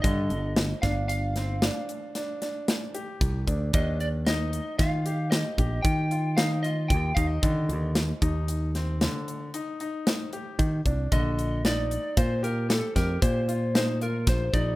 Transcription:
<<
  \new Staff \with { instrumentName = "Lead electric guitar" } { \time 7/4 \key ees \major \tempo 4 = 114 ees''4. f''8 f''4. r2. r8 | ees''8 d''8 ees''4 f''4 ees''4 g''4 f''8 ees''8 g''8 f''16 ees''16~ | ees''2.~ ees''8. r2. r16 | ees''4 d''4 c''8 bes'8 a'8 bes'8 c''4 c''8 bes'8 c''8 d''8 | }
  \new Staff \with { instrumentName = "Grand piano" } { \time 7/4 \key ees \major d4 r8 d'4 c'8 d'4 d'8 d'4 g'4 d'8 | d'4 ees'4 f'8 g'4 g'4 f'8 ees'8 f'4 ees'8 | d4 r8 ees'4 c'8 d4 ees'8 ees'4 g'4 d'8 | d4 ees'4 f'8 g'4 g'4 f'8 ees'8 f'4 ees'8 | }
  \new Staff \with { instrumentName = "Picked electric bass" } { \clef bass \time 7/4 \key ees \major g,8 g,,4 g,,2 r2 r8 c,8 d,8 | ees,2 ees4. bes,,8 ees2 ees,8 ees,8 | ees8 ees,4 ees,2 r2 r8 ees8 c,8 | bes,,2 bes,4. f,8 bes,2 bes,,8 bes,,8 | }
  \new DrumStaff \with { instrumentName = "Drums" } \drummode { \time 7/4 <hh bd>8 hh8 <hh sn>8 <hh bd sn>8 hh8 <hh sn>8 <hh sn>8 hh8 <hh sn>8 <hh sn>8 <hh sn>8 hh8 <hh bd>8 <hh bd>8 | <hh bd>8 hh8 <hh sn>8 hh8 <hh bd sn>8 hh8 <hh sn>8 <hh bd>8 <hh bd>8 hh8 <hh sn>8 hh8 <hh bd>8 <hh bd>8 | <hh bd>8 hh8 <hh sn>8 <hh bd>8 hh8 <hh sn>8 <hh sn>8 hh8 hh8 hh8 <hh sn>8 hh8 <hh bd>8 <hh bd>8 | <hh bd>8 hh8 <hh sn>8 hh8 <hh bd>8 hh8 <hh sn>8 <hh bd sn>8 <hh bd>8 hh8 <hh sn>8 hh8 <hh bd sn>8 <hh bd>8 | }
>>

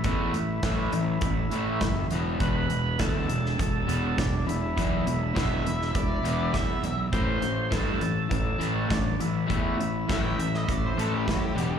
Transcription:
<<
  \new Staff \with { instrumentName = "Lead electric guitar" } { \time 4/4 \key e \minor \tempo 4 = 102 r1 | r1 | r4 e''4 d''4 e''8. r16 | r1 |
r4 g''8 e''16 dis''16 d''16 c''16 a'16 g'16 g'8. r16 | }
  \new Staff \with { instrumentName = "Tonewheel organ" } { \time 4/4 \key e \minor e'2.~ e'8 r8 | b'4 a'4 a'4 d'8 e'8~ | e'2.~ e'8 r8 | c''4 a'4 a'4 d'8 e'8~ |
e'2.~ e'8 r8 | }
  \new Staff \with { instrumentName = "Overdriven electric guitar" } { \clef bass \time 4/4 \key e \minor <a, e a>8 <a, e>8 <a, e a>8 <a, e>8 <a, e>8 <a, e a>8 <a, e>8 <e, b, e>8 | <e, b, e>8 <e, b,>8 <e, b, e>8 <e, b,>8 <e, b,>8 <e, b, e>8 <e, b,>8 <e, b,>8 | <e, b, e>8 <e, b,>8 <e, b, e>8 <e, b,>8 <e, b,>8 <e, b, e>8 <e, b,>8 <e, b,>8 | <a, e a>8 <a, e>8 <a, e a>8 <a, e>8 <a, e>8 <a, e a>8 <a, e>8 <a, e>8 |
<a, e a>8 <a, e>8 <a, e a>8 <a, e>8 <a, e>8 <a, e a>8 <a, e>8 <e, b, e>8 | }
  \new Staff \with { instrumentName = "Overdriven electric guitar" } { \clef bass \time 4/4 \key e \minor <a, e a>8 <a, e>8 <a, e a>8 <a, e>8 <a, e>8 <a, e a>8 <a, e>8 <e, b, e>8 | <e, b, e>8 <e, b,>8 <e, b, e>8 <e, b,>8 <e, b,>8 <e, b, e>8 <e, b,>8 <e, b,>8 | <e, b, e>8 <e, b,>8 <e, b, e>8 <e, b,>8 <e, b,>8 <e, b, e>8 <e, b,>8 <e, b,>8 | <a, e a>8 <a, e>8 <a, e a>8 <a, e>8 <a, e>8 <a, e a>8 <a, e>8 <a, e>8 |
<a, e a>8 <a, e>8 <a, e a>8 <a, e>8 <a, e>8 <a, e a>8 <a, e>8 <e, b, e>8 | }
  \new Staff \with { instrumentName = "Fingered electric bass" } { \clef bass \time 4/4 \key e \minor e,8 a,,8 a,,8 a,,8 a,,8 a,,8 fis,,8 e,,8 | e,,8 e,,8 d,8 e,,8 e,,8 e,,8 e,,8 e,,8 | b,,8 e,,8 e,,8 e,,8 e,,8 e,,8 e,8 b,,8 | a,,8 a,,8 g,8 a,,8 a,,8 a,,8 a,,8 a,,8 |
e,8 a,,8 a,,8 a,,8 a,,8 a,,8 a,8 e,,8 | }
  \new DrumStaff \with { instrumentName = "Drums" } \drummode { \time 4/4 <hh bd>8 hh8 <hh bd sn>8 hh8 <hh bd>8 hh8 <hh bd sn>8 hh8 | <hh bd>8 hh8 <hh bd sn>8 hh16 sn16 <hh bd>8 hh8 <hh bd sn>8 hh8 | <hh bd>8 hh8 <hh bd sn>8 hh16 sn16 <hh bd>8 hh8 <hh bd sn>8 hh8 | <hh bd>8 hh8 <hh bd sn>8 hh8 <hh bd>8 hh8 <hh bd sn>8 hh8 |
<hh bd>8 hh8 <hh bd sn>8 hh16 sn16 <hh bd>8 hh8 <hh bd sn>8 hh8 | }
>>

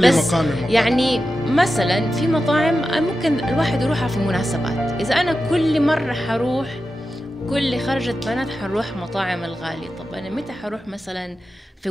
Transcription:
<<
  \new Staff \with { instrumentName = "Violin section" } { \time 4/4 \key bes \major \tempo 4 = 62 d''1~ | d''2.~ d''8. r16 | bes'1 | }
  \new Staff \with { instrumentName = "Grand piano" } { \time 4/4 \key bes \major c''4 g''4 f''4 f''4 | g''4. f''8 ees''8 d''8 r4 | <bes,, bes, c' d' f' bes' d''>1 | }
  \new Staff \with { instrumentName = "Grand piano" } { \time 4/4 \key bes \major bes,,4 <c' d' f'>2. | bes,,4 <d bes g'>2. | r1 | }
  \new Staff \with { instrumentName = "Viola section" } { \time 4/4 \key bes \major << { f'1 | g'2.~ g'8. r16 | d'1 | } \\ { d1~ | d2.~ d8. r16 | c'1 | } >> }
  \new Staff \with { instrumentName = "Harp" } { \time 4/4 \key bes \major c'1 | r1 | <bes, bes c' d' f' d''>1 | }
  \new Staff \with { instrumentName = "Harp" } { \time 4/4 \key bes \major bes,8 c'8 f'8 d8 f8 c'8 f'4 | bes,8 bes8 g'4 bes,8 bes8 g'8 d'8~ | d'1 | }
  \new Staff \with { instrumentName = "Cello section" } { \clef bass \time 4/4 \key bes \major bes,1~ | bes,2.~ bes,8. r16 | bes,1 | }
>>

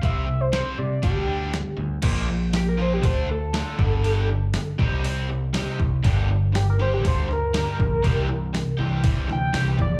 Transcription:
<<
  \new Staff \with { instrumentName = "Analog synth lead" } { \time 4/4 \key g \minor \tempo 4 = 120 e''8. c''16 c''8 d''8 g'4. r8 | r4 g'16 bes'16 c''16 g'16 c''8 a'4.~ | a'4. r2 r8 | r4 g'16 bes'16 c''16 g'16 c''8 bes'4.~ |
bes'4. r4 g''4 d''16 d''16 | }
  \new Staff \with { instrumentName = "Overdriven electric guitar" } { \time 4/4 \key g \minor r1 | <f bes c' f'>8 r4 <f bes c' f'>8 r4 <d a d' f'>8 r8 | <g bes d' g'>8 r4 <g c' ees' g'>8 r4 <g c' ees' g'>8 r8 | <g bes d' g'>8 r4 <g bes d' g'>8 r4 <g bes d' g'>8 r8 |
<e g c' g'>8 r4 <e g c' g'>8 r4 <e g c' g'>8 r8 | }
  \new Staff \with { instrumentName = "Overdriven electric guitar" } { \clef bass \time 4/4 \key g \minor <c g c'>8 <c g>8 <c g c'>8 <c g>8 <d g d'>8 <d g d'>8 <d g>8 <d g>8 | <bes, f bes>8 <bes, f>8 <bes, f>8 <bes, f>8 <d a d'>8 <d a>8 <d a>8 <g, d g>8 | <g, d g>8 <g, d>8 <g, d>8 <c g c'>8 <c g c'>8 <c g>8 <c g>8 <c g>8 | <g, d g>8 <g, d>8 <g, d>8 <g, d>8 <g, d g>8 <g, d>8 <g, d>8 <g, d>8 |
<c e g>8 <c e>8 <c e>8 <c e>8 <c e g>8 <c e>8 <c e>8 <c e>8 | }
  \new Staff \with { instrumentName = "Picked electric bass" } { \clef bass \time 4/4 \key g \minor c,4. c8 d,4. d,8 | bes,,2 d,4. g,,8~ | g,,4. c,2 c,8 | g,,2 d,4. bes,,8 |
c,4. c,4 d,8 c,8 bes,,8 | }
  \new DrumStaff \with { instrumentName = "Drums" } \drummode { \time 4/4 <hho bd>4 <hho sn>4 <hho bd>4 <hho sn>4 | <cymc hho bd>4 <hho sn>8 sn8 <hho bd>4 <hho sn>8 bd8 | hho4 <hho sn>8 bd8 hho4 <hho sn>8 bd8 | <hho bd>4 <hho sn>8 sn8 <hho bd>8 sn8 <hho sn>8 bd8 |
<hho bd>4 <hho sn>4 <hho bd>8 sn8 <hho sn>8 bd8 | }
>>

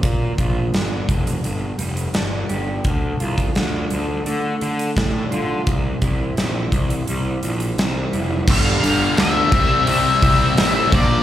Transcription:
<<
  \new Staff \with { instrumentName = "Lead electric guitar" } { \time 4/4 \key g \dorian \tempo 4 = 85 r1 | r1 | r1 | f''4 e''4 e''4. d''8 | }
  \new Staff \with { instrumentName = "Clean electric guitar" } { \time 4/4 \key g \dorian bes,8 f'8 d'8 d8 g,8 g8 d'8 g'8 | d8 f'8 d'8 d8 a8 d8 d'8 f'8 | c8 e'8 c'8 e8 g8 e8 c'8 e'8 | r1 | }
  \new Staff \with { instrumentName = "Distorted electric guitar" } { \clef bass \time 4/4 \key g \dorian r1 | r1 | r1 | <g, d g>8 <g, d g>8 <g, d g>8 <c g c'>8 <c g c'>8 <c g c'>8 <c g c'>8 <bes, f bes>8 | }
  \new Staff \with { instrumentName = "Picked electric bass" } { \clef bass \time 4/4 \key g \dorian bes,8 bes,,8 g,,8 f,,8 g,,8 f,,8 g,,8 g,,8 | d,8 c,8 d,8 d,8 d8 d8 a,8 d8 | c,8 c,8 bes,,8 c,8 c,8 bes,,8 c,8 f,,8 | g,,8 g,,8 d,8 c,8 c,8 c,8 a,,8 bes,,8 | }
  \new DrumStaff \with { instrumentName = "Drums" } \drummode { \time 4/4 <hh bd>8 <hh bd>8 <hh sn>8 <hh bd>16 hh16 hh8 hh16 hh16 <hh sn>8 hh8 | <hh bd>8 hh16 <hh bd>16 <hh sn>8 hh8 hh8 hh16 hh16 <hh bd sn>8 hh8 | <hh bd>8 <hh bd>8 <hh sn>8 <hh bd>16 hh16 hh8 hh16 hh16 <hh sn>8 hh8 | <cymc bd>8 hho8 <hho sn>8 <hho bd>8 hho8 <hho bd>8 <hho sn>8 <hho bd>8 | }
>>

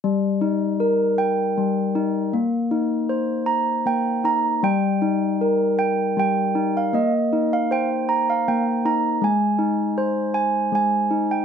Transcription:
\new Staff \with { instrumentName = "Handbells" } { \time 3/4 \key ees \major \tempo 4 = 78 << { r2. | r2 g''8 bes''8 | g''2 g''8. f''16 | ees''8. f''16 g''8. f''16 g''8 bes''8 |
aes''4. r8 aes''8. g''16 | } \\ { g8 ees'8 bes'8 g''8 g8 ees'8 | bes8 ees'8 c''8 bes''8 bes8 ees'8 | g8 ees'8 bes'8 g''8 g8 ees'8 | bes8 ees'8 c''8 bes''8 bes8 ees'8 |
aes8 ees'8 c''8 aes''8 aes8 ees'8 | } >> }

